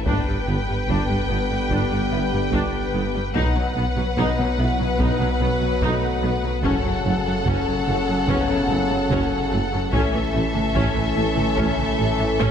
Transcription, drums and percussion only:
0.06 taiko
0.88 taiko
1.71 taiko
2.53 taiko
3.35 taiko
4.17 taiko
5.00 taiko
5.82 taiko
6.64 taiko
7.46 taiko
8.29 taiko
9.11 taiko
9.93 taiko
10.55 taiko mid
10.75 taiko
11.37 taiko mid
11.57 taiko
11.78 taiko mid
12.40 taiko

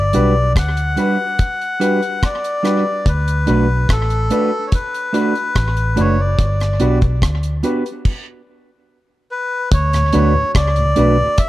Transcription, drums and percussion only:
0.13 closed hi-hat
0.56 kick, cross-stick, closed hi-hat
0.77 closed hi-hat
0.97 closed hi-hat
1.39 kick, closed hi-hat
1.61 closed hi-hat
1.81 closed hi-hat
2.02 closed hi-hat
2.23 kick, cross-stick, closed hi-hat
2.44 closed hi-hat
2.65 cross-stick, closed hi-hat
3.06 kick, closed hi-hat
3.28 closed hi-hat
3.47 closed hi-hat
3.89 kick, cross-stick, closed hi-hat
4.10 closed hi-hat
4.30 closed hi-hat
4.72 kick, closed hi-hat
4.94 closed hi-hat
5.14 closed hi-hat
5.35 closed hi-hat
5.56 kick, cross-stick, closed hi-hat
5.77 closed hi-hat
5.97 closed hi-hat
6.39 kick, closed hi-hat
6.60 cross-stick, closed hi-hat
6.80 closed hi-hat
7.01 kick, closed hi-hat
7.22 kick, cross-stick, closed hi-hat
7.43 closed hi-hat
7.63 closed hi-hat
7.86 closed hi-hat
8.05 kick, crash
9.72 kick, closed hi-hat
9.93 cross-stick, closed hi-hat
10.13 closed hi-hat
10.55 kick, cross-stick, closed hi-hat
10.76 closed hi-hat
10.96 closed hi-hat
11.38 kick, closed hi-hat

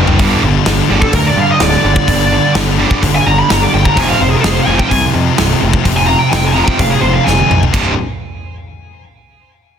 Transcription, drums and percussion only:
0.07 floor tom
0.19 kick, open hi-hat
0.66 snare, open hi-hat
1.02 kick
1.13 kick, open hi-hat
1.60 snare, open hi-hat
1.96 kick
2.08 kick, open hi-hat
2.55 snare, open hi-hat
2.91 kick
3.03 kick, open hi-hat
3.50 snare, open hi-hat
3.85 kick
3.97 kick, open hi-hat
4.44 snare, open hi-hat
4.79 kick
4.91 kick, open hi-hat
5.38 snare, open hi-hat
5.73 kick
5.85 kick, open hi-hat
6.33 snare, open hi-hat
6.68 kick
6.79 kick, open hi-hat
7.27 snare
7.38 high tom
7.51 mid tom
7.63 floor tom
7.74 kick, crash

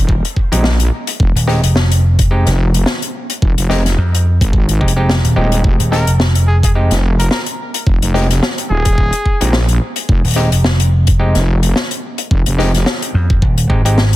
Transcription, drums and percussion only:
0.09 kick
0.25 closed hi-hat
0.36 kick
0.52 closed hi-hat
0.64 snare
0.80 closed hi-hat
1.07 closed hi-hat
1.20 kick
1.37 closed hi-hat
1.48 snare
1.64 closed hi-hat
1.76 snare
1.92 closed hi-hat
2.19 kick, closed hi-hat
2.46 snare, closed hi-hat
2.74 closed hi-hat
2.86 snare
3.02 closed hi-hat
3.30 closed hi-hat
3.42 kick
3.58 closed hi-hat
3.70 snare
3.85 snare, closed hi-hat
4.15 closed hi-hat
4.41 kick, closed hi-hat
4.53 kick
4.69 closed hi-hat
4.81 kick
4.88 closed hi-hat
5.09 snare
5.25 closed hi-hat
5.52 closed hi-hat
5.64 kick
5.80 closed hi-hat
5.92 snare
6.07 closed hi-hat
6.20 snare
6.35 closed hi-hat
6.63 kick, closed hi-hat
6.91 snare, closed hi-hat
7.20 closed hi-hat
7.31 snare
7.46 closed hi-hat
7.74 closed hi-hat
7.87 kick
8.02 closed hi-hat
8.14 snare
8.29 snare, closed hi-hat
8.43 snare
8.58 closed hi-hat
8.85 kick, closed hi-hat
8.98 kick
9.13 closed hi-hat
9.26 kick
9.41 closed hi-hat
9.53 snare
9.69 closed hi-hat
9.96 closed hi-hat
10.09 kick
10.25 closed hi-hat
10.28 closed hi-hat
10.31 closed hi-hat
10.34 snare, closed hi-hat
10.52 closed hi-hat
10.64 snare
10.80 closed hi-hat
11.07 kick, closed hi-hat
11.35 snare, closed hi-hat
11.63 closed hi-hat
11.76 snare
11.91 closed hi-hat
12.18 closed hi-hat
12.31 kick
12.46 closed hi-hat
12.59 snare
12.74 snare, closed hi-hat
12.86 snare
13.02 closed hi-hat
13.30 kick
13.42 kick
13.58 closed hi-hat
13.70 kick
13.86 closed hi-hat
13.98 snare

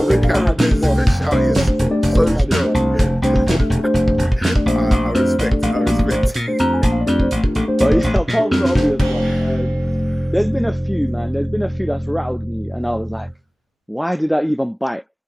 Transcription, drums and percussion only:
0.11 closed hi-hat
0.23 kick
0.35 closed hi-hat
0.47 kick
0.59 snare, closed hi-hat
0.71 kick
0.83 open hi-hat
1.07 kick, closed hi-hat
1.21 snare
1.31 closed hi-hat
1.55 snare, closed hi-hat
1.68 kick
1.79 closed hi-hat
2.03 closed hi-hat
2.15 kick
2.27 closed hi-hat
2.40 kick
2.51 snare, closed hi-hat
2.76 closed hi-hat
2.99 kick, closed hi-hat
3.23 closed hi-hat
3.36 kick
3.48 snare, closed hi-hat
3.60 kick
3.72 closed hi-hat
3.96 closed hi-hat
4.08 kick
4.20 closed hi-hat
4.32 kick
4.44 snare, closed hi-hat
4.56 kick
4.68 closed hi-hat
4.91 kick, closed hi-hat
5.15 closed hi-hat
5.39 closed hi-hat
5.51 kick
5.63 closed hi-hat
5.87 closed hi-hat
5.99 kick
6.10 closed hi-hat
6.23 kick
6.34 closed hi-hat
6.59 closed hi-hat
6.83 kick, closed hi-hat
7.07 closed hi-hat
7.20 kick
7.31 closed hi-hat
7.44 kick
7.55 closed hi-hat
7.79 closed hi-hat
7.92 kick
8.03 closed hi-hat
8.16 kick
8.29 snare
8.52 snare
8.65 snare
8.75 kick, snare
8.99 kick, crash

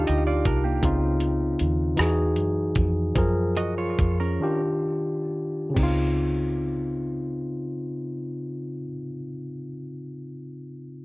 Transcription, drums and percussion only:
0.07 closed hi-hat
0.45 kick, closed hi-hat
0.83 kick, closed hi-hat
1.20 closed hi-hat
1.59 closed hi-hat
1.97 cross-stick, closed hi-hat
2.36 closed hi-hat
2.75 kick, closed hi-hat
3.15 kick, closed hi-hat
3.56 closed hi-hat
3.98 kick, closed hi-hat
5.76 kick, crash

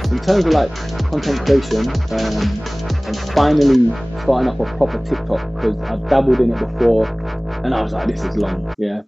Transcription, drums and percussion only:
0.04 kick, closed hi-hat, tambourine
0.17 closed hi-hat
0.28 open hi-hat, tambourine
0.41 closed hi-hat
0.51 kick, snare, closed hi-hat, tambourine
0.76 open hi-hat, tambourine
0.89 snare, closed hi-hat
0.99 kick, closed hi-hat, tambourine
1.13 closed hi-hat
1.23 snare, open hi-hat, tambourine
1.36 closed hi-hat
1.47 kick, snare, closed hi-hat, tambourine
1.70 cross-stick, snare, open hi-hat, tambourine
1.84 closed hi-hat
1.95 kick, closed hi-hat, tambourine
2.08 snare, closed hi-hat
2.18 snare, open hi-hat, tambourine
2.25 snare, tambourine
2.31 snare, closed hi-hat, tambourine
2.37 snare, tambourine
2.42 kick, snare, closed hi-hat
2.55 closed hi-hat
2.66 cross-stick, snare, open hi-hat, tambourine
2.79 closed hi-hat
2.89 kick, closed hi-hat, tambourine
3.03 snare, closed hi-hat
3.14 open hi-hat
3.27 closed hi-hat
3.37 kick, snare, closed hi-hat, tambourine
3.51 closed hi-hat
3.61 open hi-hat, tambourine
3.74 cross-stick, closed hi-hat

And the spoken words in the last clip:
for In terms of like content creation, um, I'm finally starting up a proper TikTok because I dabbled in it before, and I was like, this is long, yeah.